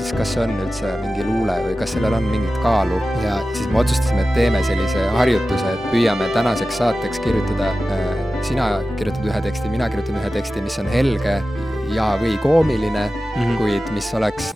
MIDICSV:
0, 0, Header, 1, 7, 480
1, 0, Start_track
1, 0, Tempo, 357569
1, 173, Time_signature, 5, 2, 24, 8
1, 13133, Tempo, 353357
1, 19563, End_track
2, 0, Start_track
2, 0, Title_t, "Accordion"
2, 0, Program_c, 0, 21
2, 0, Note_on_c, 0, 77, 83
2, 150, Note_off_c, 0, 77, 0
2, 179, Note_on_c, 0, 76, 88
2, 647, Note_on_c, 0, 74, 87
2, 670, Note_off_c, 0, 76, 0
2, 873, Note_off_c, 0, 74, 0
2, 878, Note_on_c, 0, 76, 86
2, 1124, Note_on_c, 0, 77, 95
2, 1134, Note_off_c, 0, 76, 0
2, 1377, Note_off_c, 0, 77, 0
2, 1378, Note_on_c, 0, 79, 100
2, 2295, Note_off_c, 0, 79, 0
2, 2600, Note_on_c, 0, 84, 102
2, 3306, Note_on_c, 0, 83, 87
2, 3340, Note_off_c, 0, 84, 0
2, 3557, Note_off_c, 0, 83, 0
2, 3559, Note_on_c, 0, 81, 98
2, 4050, Note_on_c, 0, 79, 93
2, 4051, Note_off_c, 0, 81, 0
2, 4525, Note_on_c, 0, 83, 98
2, 4536, Note_off_c, 0, 79, 0
2, 4963, Note_off_c, 0, 83, 0
2, 5004, Note_on_c, 0, 81, 88
2, 5476, Note_on_c, 0, 79, 96
2, 5488, Note_off_c, 0, 81, 0
2, 5934, Note_on_c, 0, 83, 105
2, 5961, Note_off_c, 0, 79, 0
2, 6181, Note_on_c, 0, 84, 106
2, 6183, Note_off_c, 0, 83, 0
2, 7080, Note_off_c, 0, 84, 0
2, 7378, Note_on_c, 0, 79, 97
2, 8037, Note_off_c, 0, 79, 0
2, 8095, Note_on_c, 0, 77, 87
2, 8317, Note_on_c, 0, 76, 98
2, 8334, Note_off_c, 0, 77, 0
2, 8760, Note_off_c, 0, 76, 0
2, 8790, Note_on_c, 0, 74, 91
2, 9026, Note_on_c, 0, 77, 82
2, 9037, Note_off_c, 0, 74, 0
2, 9254, Note_on_c, 0, 79, 89
2, 9275, Note_off_c, 0, 77, 0
2, 9506, Note_on_c, 0, 74, 81
2, 9509, Note_off_c, 0, 79, 0
2, 11630, Note_off_c, 0, 74, 0
2, 12193, Note_on_c, 0, 79, 76
2, 13613, Note_on_c, 0, 76, 90
2, 13672, Note_off_c, 0, 79, 0
2, 14103, Note_on_c, 0, 74, 75
2, 14112, Note_off_c, 0, 76, 0
2, 15053, Note_on_c, 0, 72, 86
2, 15090, Note_off_c, 0, 74, 0
2, 16024, Note_on_c, 0, 76, 92
2, 16046, Note_off_c, 0, 72, 0
2, 16689, Note_off_c, 0, 76, 0
2, 16982, Note_on_c, 0, 83, 90
2, 17697, Note_on_c, 0, 81, 83
2, 17721, Note_off_c, 0, 83, 0
2, 17921, Note_off_c, 0, 81, 0
2, 17938, Note_on_c, 0, 79, 89
2, 18386, Note_off_c, 0, 79, 0
2, 18425, Note_on_c, 0, 77, 92
2, 18866, Note_off_c, 0, 77, 0
2, 18905, Note_on_c, 0, 81, 86
2, 19378, Note_on_c, 0, 79, 87
2, 19393, Note_off_c, 0, 81, 0
2, 19563, Note_off_c, 0, 79, 0
2, 19563, End_track
3, 0, Start_track
3, 0, Title_t, "Viola"
3, 0, Program_c, 1, 41
3, 2576, Note_on_c, 1, 67, 90
3, 4966, Note_on_c, 1, 72, 94
3, 4986, Note_off_c, 1, 67, 0
3, 5451, Note_on_c, 1, 76, 102
3, 5471, Note_off_c, 1, 72, 0
3, 6888, Note_off_c, 1, 76, 0
3, 6895, Note_on_c, 1, 76, 108
3, 7116, Note_off_c, 1, 76, 0
3, 7135, Note_on_c, 1, 72, 106
3, 7352, Note_off_c, 1, 72, 0
3, 7360, Note_on_c, 1, 74, 104
3, 9257, Note_on_c, 1, 71, 96
3, 9277, Note_off_c, 1, 74, 0
3, 10220, Note_off_c, 1, 71, 0
3, 10244, Note_on_c, 1, 71, 89
3, 10451, Note_off_c, 1, 71, 0
3, 10459, Note_on_c, 1, 69, 89
3, 11198, Note_on_c, 1, 71, 78
3, 11218, Note_off_c, 1, 69, 0
3, 11932, Note_off_c, 1, 71, 0
3, 12167, Note_on_c, 1, 69, 75
3, 15537, Note_on_c, 1, 67, 82
3, 15557, Note_off_c, 1, 69, 0
3, 16023, Note_on_c, 1, 72, 96
3, 16043, Note_off_c, 1, 67, 0
3, 16974, Note_on_c, 1, 71, 94
3, 16994, Note_off_c, 1, 72, 0
3, 18888, Note_on_c, 1, 69, 94
3, 18908, Note_off_c, 1, 71, 0
3, 19563, Note_off_c, 1, 69, 0
3, 19563, End_track
4, 0, Start_track
4, 0, Title_t, "Grand piano"
4, 0, Program_c, 2, 0
4, 170, Note_on_c, 2, 59, 83
4, 369, Note_off_c, 2, 59, 0
4, 410, Note_on_c, 2, 62, 71
4, 609, Note_off_c, 2, 62, 0
4, 648, Note_on_c, 2, 62, 82
4, 848, Note_off_c, 2, 62, 0
4, 890, Note_on_c, 2, 62, 77
4, 1091, Note_off_c, 2, 62, 0
4, 1128, Note_on_c, 2, 67, 73
4, 1330, Note_off_c, 2, 67, 0
4, 1368, Note_on_c, 2, 65, 72
4, 1570, Note_off_c, 2, 65, 0
4, 1613, Note_on_c, 2, 62, 78
4, 1815, Note_off_c, 2, 62, 0
4, 1861, Note_on_c, 2, 65, 73
4, 2062, Note_off_c, 2, 65, 0
4, 2103, Note_on_c, 2, 67, 71
4, 2306, Note_off_c, 2, 67, 0
4, 2355, Note_on_c, 2, 59, 72
4, 2553, Note_off_c, 2, 59, 0
4, 2599, Note_on_c, 2, 59, 89
4, 2796, Note_off_c, 2, 59, 0
4, 2830, Note_on_c, 2, 60, 72
4, 3031, Note_off_c, 2, 60, 0
4, 3073, Note_on_c, 2, 60, 84
4, 3272, Note_off_c, 2, 60, 0
4, 3314, Note_on_c, 2, 60, 76
4, 3512, Note_off_c, 2, 60, 0
4, 3556, Note_on_c, 2, 67, 76
4, 3753, Note_off_c, 2, 67, 0
4, 3797, Note_on_c, 2, 64, 71
4, 3995, Note_off_c, 2, 64, 0
4, 4038, Note_on_c, 2, 60, 90
4, 4236, Note_off_c, 2, 60, 0
4, 4271, Note_on_c, 2, 64, 78
4, 4470, Note_off_c, 2, 64, 0
4, 4508, Note_on_c, 2, 67, 75
4, 4708, Note_off_c, 2, 67, 0
4, 4746, Note_on_c, 2, 59, 85
4, 4946, Note_off_c, 2, 59, 0
4, 4983, Note_on_c, 2, 59, 82
4, 5183, Note_off_c, 2, 59, 0
4, 5217, Note_on_c, 2, 60, 76
4, 5419, Note_off_c, 2, 60, 0
4, 5457, Note_on_c, 2, 60, 85
4, 5658, Note_off_c, 2, 60, 0
4, 5695, Note_on_c, 2, 60, 78
4, 5895, Note_off_c, 2, 60, 0
4, 5932, Note_on_c, 2, 67, 86
4, 6133, Note_off_c, 2, 67, 0
4, 6175, Note_on_c, 2, 64, 69
4, 6375, Note_off_c, 2, 64, 0
4, 6413, Note_on_c, 2, 60, 93
4, 6613, Note_off_c, 2, 60, 0
4, 6649, Note_on_c, 2, 64, 83
4, 6850, Note_off_c, 2, 64, 0
4, 6893, Note_on_c, 2, 67, 81
4, 7091, Note_off_c, 2, 67, 0
4, 7135, Note_on_c, 2, 59, 83
4, 7330, Note_off_c, 2, 59, 0
4, 7371, Note_on_c, 2, 59, 92
4, 7567, Note_off_c, 2, 59, 0
4, 7608, Note_on_c, 2, 62, 78
4, 7804, Note_off_c, 2, 62, 0
4, 7844, Note_on_c, 2, 62, 87
4, 8041, Note_off_c, 2, 62, 0
4, 8095, Note_on_c, 2, 62, 81
4, 8287, Note_off_c, 2, 62, 0
4, 8327, Note_on_c, 2, 67, 85
4, 8521, Note_off_c, 2, 67, 0
4, 8561, Note_on_c, 2, 65, 74
4, 8756, Note_off_c, 2, 65, 0
4, 8799, Note_on_c, 2, 62, 91
4, 8994, Note_off_c, 2, 62, 0
4, 9038, Note_on_c, 2, 65, 80
4, 9233, Note_off_c, 2, 65, 0
4, 9279, Note_on_c, 2, 67, 78
4, 9474, Note_off_c, 2, 67, 0
4, 9512, Note_on_c, 2, 59, 79
4, 9709, Note_off_c, 2, 59, 0
4, 9751, Note_on_c, 2, 59, 86
4, 9948, Note_off_c, 2, 59, 0
4, 9987, Note_on_c, 2, 62, 75
4, 10186, Note_off_c, 2, 62, 0
4, 10227, Note_on_c, 2, 62, 91
4, 10426, Note_off_c, 2, 62, 0
4, 10472, Note_on_c, 2, 62, 74
4, 10670, Note_off_c, 2, 62, 0
4, 10710, Note_on_c, 2, 67, 78
4, 10910, Note_off_c, 2, 67, 0
4, 10945, Note_on_c, 2, 65, 72
4, 11149, Note_off_c, 2, 65, 0
4, 11189, Note_on_c, 2, 62, 87
4, 11394, Note_off_c, 2, 62, 0
4, 11431, Note_on_c, 2, 65, 80
4, 11638, Note_off_c, 2, 65, 0
4, 11678, Note_on_c, 2, 67, 70
4, 11883, Note_off_c, 2, 67, 0
4, 11930, Note_on_c, 2, 59, 75
4, 12130, Note_off_c, 2, 59, 0
4, 12170, Note_on_c, 2, 60, 73
4, 12371, Note_off_c, 2, 60, 0
4, 12410, Note_on_c, 2, 64, 67
4, 12610, Note_off_c, 2, 64, 0
4, 12651, Note_on_c, 2, 60, 75
4, 12851, Note_off_c, 2, 60, 0
4, 12892, Note_on_c, 2, 60, 66
4, 13091, Note_off_c, 2, 60, 0
4, 13133, Note_on_c, 2, 64, 71
4, 13334, Note_off_c, 2, 64, 0
4, 13374, Note_on_c, 2, 67, 67
4, 13575, Note_off_c, 2, 67, 0
4, 13618, Note_on_c, 2, 64, 74
4, 13818, Note_off_c, 2, 64, 0
4, 13856, Note_on_c, 2, 62, 74
4, 14057, Note_off_c, 2, 62, 0
4, 14096, Note_on_c, 2, 64, 71
4, 14297, Note_off_c, 2, 64, 0
4, 14338, Note_on_c, 2, 69, 72
4, 14537, Note_off_c, 2, 69, 0
4, 14581, Note_on_c, 2, 60, 83
4, 14779, Note_off_c, 2, 60, 0
4, 14820, Note_on_c, 2, 64, 70
4, 15019, Note_off_c, 2, 64, 0
4, 15055, Note_on_c, 2, 60, 74
4, 15256, Note_off_c, 2, 60, 0
4, 15290, Note_on_c, 2, 60, 72
4, 15493, Note_off_c, 2, 60, 0
4, 15537, Note_on_c, 2, 64, 76
4, 15737, Note_off_c, 2, 64, 0
4, 15777, Note_on_c, 2, 67, 63
4, 15977, Note_off_c, 2, 67, 0
4, 16015, Note_on_c, 2, 64, 81
4, 16216, Note_off_c, 2, 64, 0
4, 16260, Note_on_c, 2, 62, 69
4, 16457, Note_off_c, 2, 62, 0
4, 16495, Note_on_c, 2, 64, 75
4, 16694, Note_off_c, 2, 64, 0
4, 16735, Note_on_c, 2, 69, 72
4, 16935, Note_off_c, 2, 69, 0
4, 16977, Note_on_c, 2, 62, 82
4, 17177, Note_off_c, 2, 62, 0
4, 17223, Note_on_c, 2, 65, 77
4, 17419, Note_off_c, 2, 65, 0
4, 17460, Note_on_c, 2, 62, 79
4, 17657, Note_off_c, 2, 62, 0
4, 17699, Note_on_c, 2, 62, 71
4, 17897, Note_off_c, 2, 62, 0
4, 17940, Note_on_c, 2, 65, 74
4, 18138, Note_off_c, 2, 65, 0
4, 18177, Note_on_c, 2, 67, 68
4, 18377, Note_off_c, 2, 67, 0
4, 18422, Note_on_c, 2, 64, 81
4, 18619, Note_off_c, 2, 64, 0
4, 18659, Note_on_c, 2, 62, 77
4, 18856, Note_off_c, 2, 62, 0
4, 18904, Note_on_c, 2, 65, 71
4, 19098, Note_off_c, 2, 65, 0
4, 19147, Note_on_c, 2, 69, 75
4, 19340, Note_off_c, 2, 69, 0
4, 19384, Note_on_c, 2, 62, 81
4, 19563, Note_off_c, 2, 62, 0
4, 19563, End_track
5, 0, Start_track
5, 0, Title_t, "Harmonium"
5, 0, Program_c, 3, 20
5, 0, Note_on_c, 3, 47, 71
5, 0, Note_on_c, 3, 53, 77
5, 0, Note_on_c, 3, 67, 88
5, 2542, Note_off_c, 3, 53, 0
5, 2546, Note_off_c, 3, 67, 0
5, 2586, Note_on_c, 3, 48, 77
5, 2591, Note_on_c, 3, 64, 81
5, 7320, Note_off_c, 3, 48, 0
5, 7323, Note_off_c, 3, 64, 0
5, 7358, Note_on_c, 3, 67, 99
5, 7360, Note_on_c, 3, 53, 86
5, 12118, Note_off_c, 3, 67, 0
5, 12119, Note_off_c, 3, 53, 0
5, 12120, Note_off_c, 3, 47, 0
5, 19563, End_track
6, 0, Start_track
6, 0, Title_t, "Upright bass"
6, 0, Program_c, 4, 32
6, 171, Note_on_c, 4, 31, 83
6, 2541, Note_off_c, 4, 31, 0
6, 2583, Note_on_c, 4, 36, 83
6, 4938, Note_off_c, 4, 36, 0
6, 4981, Note_on_c, 4, 36, 88
6, 7318, Note_off_c, 4, 36, 0
6, 7369, Note_on_c, 4, 31, 88
6, 9700, Note_off_c, 4, 31, 0
6, 9744, Note_on_c, 4, 31, 93
6, 12122, Note_off_c, 4, 31, 0
6, 12167, Note_on_c, 4, 36, 72
6, 14529, Note_off_c, 4, 36, 0
6, 14574, Note_on_c, 4, 36, 76
6, 16928, Note_off_c, 4, 36, 0
6, 16975, Note_on_c, 4, 31, 80
6, 19325, Note_off_c, 4, 31, 0
6, 19369, Note_on_c, 4, 31, 80
6, 19563, Note_off_c, 4, 31, 0
6, 19563, End_track
7, 0, Start_track
7, 0, Title_t, "Frame drum"
7, 172, Note_on_c, 9, 64, 64
7, 307, Note_off_c, 9, 64, 0
7, 412, Note_on_c, 9, 64, 24
7, 546, Note_off_c, 9, 64, 0
7, 1130, Note_on_c, 9, 64, 20
7, 1264, Note_off_c, 9, 64, 0
7, 1373, Note_on_c, 9, 64, 53
7, 1507, Note_off_c, 9, 64, 0
7, 1604, Note_on_c, 9, 64, 18
7, 1739, Note_off_c, 9, 64, 0
7, 2346, Note_on_c, 9, 64, 21
7, 2480, Note_off_c, 9, 64, 0
7, 2581, Note_on_c, 9, 64, 55
7, 2715, Note_off_c, 9, 64, 0
7, 2814, Note_on_c, 9, 64, 19
7, 2948, Note_off_c, 9, 64, 0
7, 3053, Note_on_c, 9, 64, 19
7, 3187, Note_off_c, 9, 64, 0
7, 3783, Note_on_c, 9, 64, 43
7, 3917, Note_off_c, 9, 64, 0
7, 4982, Note_on_c, 9, 64, 60
7, 5116, Note_off_c, 9, 64, 0
7, 5223, Note_on_c, 9, 64, 20
7, 5357, Note_off_c, 9, 64, 0
7, 5457, Note_on_c, 9, 64, 20
7, 5591, Note_off_c, 9, 64, 0
7, 6175, Note_on_c, 9, 64, 47
7, 6309, Note_off_c, 9, 64, 0
7, 7371, Note_on_c, 9, 64, 53
7, 7505, Note_off_c, 9, 64, 0
7, 7613, Note_on_c, 9, 64, 18
7, 7748, Note_off_c, 9, 64, 0
7, 7847, Note_on_c, 9, 64, 17
7, 7981, Note_off_c, 9, 64, 0
7, 8562, Note_on_c, 9, 64, 52
7, 8697, Note_off_c, 9, 64, 0
7, 9751, Note_on_c, 9, 64, 61
7, 9886, Note_off_c, 9, 64, 0
7, 10963, Note_on_c, 9, 64, 47
7, 11097, Note_off_c, 9, 64, 0
7, 11691, Note_on_c, 9, 64, 21
7, 11826, Note_off_c, 9, 64, 0
7, 12181, Note_on_c, 9, 64, 53
7, 12315, Note_off_c, 9, 64, 0
7, 12415, Note_on_c, 9, 64, 17
7, 12549, Note_off_c, 9, 64, 0
7, 12654, Note_on_c, 9, 64, 19
7, 12788, Note_off_c, 9, 64, 0
7, 13369, Note_on_c, 9, 64, 43
7, 13505, Note_off_c, 9, 64, 0
7, 14573, Note_on_c, 9, 64, 50
7, 14709, Note_off_c, 9, 64, 0
7, 14819, Note_on_c, 9, 64, 16
7, 14955, Note_off_c, 9, 64, 0
7, 15063, Note_on_c, 9, 64, 19
7, 15199, Note_off_c, 9, 64, 0
7, 15789, Note_on_c, 9, 64, 43
7, 15925, Note_off_c, 9, 64, 0
7, 16976, Note_on_c, 9, 64, 56
7, 17112, Note_off_c, 9, 64, 0
7, 17223, Note_on_c, 9, 64, 19
7, 17359, Note_off_c, 9, 64, 0
7, 17460, Note_on_c, 9, 64, 19
7, 17596, Note_off_c, 9, 64, 0
7, 18179, Note_on_c, 9, 64, 43
7, 18315, Note_off_c, 9, 64, 0
7, 19365, Note_on_c, 9, 64, 46
7, 19501, Note_off_c, 9, 64, 0
7, 19563, End_track
0, 0, End_of_file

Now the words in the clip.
siis kas see on üldse mingi luule või kas sellel on mingit kaalu ja siis me otsustasime, et teeme sellise sellise harjutuse, et püüame tänaseks saateks kirjutada äh, sina kirjutad ühe teksti, mina kirjutan ühe teksti, mis on helge ja, või koomiline mm, -hmm. kuid mis oleks